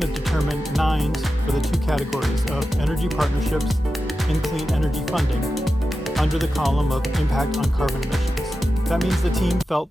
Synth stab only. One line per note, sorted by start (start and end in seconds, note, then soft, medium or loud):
0.00 0.24 A3 loud
0.00 0.24 C4 medium
0.00 0.24 G4 medium
0.00 0.24 A4 loud
0.26 0.41 A3 medium
0.26 0.41 C4 medium
0.26 0.41 G4 medium
0.26 0.41 B4 loud
0.75 0.90 A3 medium
0.75 0.90 C4 medium
0.75 0.90 G4 medium
0.75 0.90 B4 medium
1.14 1.47 A3 medium
1.14 1.47 C4 medium
1.14 1.47 G4 medium
1.14 1.47 B4 loud
1.49 1.64 A3 medium
1.49 1.64 C4 medium
1.49 1.64 G4 medium
1.49 1.64 B4 medium
1.88 2.20 A3 loud
1.88 2.20 C4 medium
1.88 2.20 G4 medium
1.88 2.20 A4 loud
2.23 2.38 A3 medium
2.23 2.38 C4 medium
2.23 2.38 G4 medium
2.23 2.38 B4 loud
2.72 2.87 G3 medium
2.72 2.87 D4 medium
2.72 2.87 F#4 medium
2.72 2.87 B4 medium
3.11 3.44 G3 loud
3.11 3.44 D4 medium
3.11 3.43 F#4 medium
3.11 3.43 B4 loud
3.46 3.61 G3 medium
3.46 3.61 D4 medium
3.46 3.61 F#4 medium
3.46 3.61 B4 medium
3.85 4.17 G3 loud
3.85 4.17 D4 medium
3.85 4.17 F#4 medium
3.85 4.17 A4 loud
4.19 4.35 G3 medium
4.19 4.35 D4 medium
4.19 4.35 F#4 medium
4.19 4.35 B4 loud
4.68 4.84 A3 medium
4.68 4.84 D4 medium
4.68 4.84 F#4 medium
4.68 4.84 C5 medium
5.08 5.40 A3 loud
5.08 5.40 D4 medium
5.08 5.40 F#4 medium
5.08 5.40 C5 loud
5.42 5.58 A3 medium
5.42 5.58 D4 medium
5.42 5.58 F#4 medium
5.42 5.58 C5 medium
5.81 6.03 A3 loud
5.81 6.03 D4 medium
5.81 6.03 F#4 medium
5.81 6.03 B4 loud
6.06 6.15 A3 medium
6.06 6.15 D4 medium
6.06 6.15 F#4 medium
6.06 6.15 C5 loud
6.65 6.81 A3 medium
6.65 6.81 C4 medium
6.65 6.81 G4 medium
6.65 6.81 B4 loud
7.05 7.37 A3 loud
7.05 7.37 C4 medium
7.05 7.37 G4 medium
7.05 7.37 B4 loud
7.39 7.55 A3 medium
7.39 7.55 C4 medium
7.39 7.55 G4 medium
7.39 7.55 B4 medium
7.78 8.11 A3 loud
7.78 8.11 C4 medium
7.78 8.11 G4 medium
7.78 8.11 A4 loud
8.13 8.28 A3 medium
8.13 8.28 C4 medium
8.13 8.28 G4 medium
8.13 8.28 B4 loud
8.62 8.78 A3 medium
8.62 8.78 C4 medium
8.62 8.78 G4 medium
8.62 8.78 B4 medium
9.01 9.34 A3 loud
9.01 9.34 C4 medium
9.01 9.34 G4 medium
9.01 9.34 B4 loud
9.36 9.51 A3 medium
9.36 9.51 C4 medium
9.36 9.51 G4 medium
9.36 9.51 B4 medium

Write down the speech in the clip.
has determined nines for the two categories of energy partnerships and clean energy funding under the column of impact on carbon emissions. That means the team felt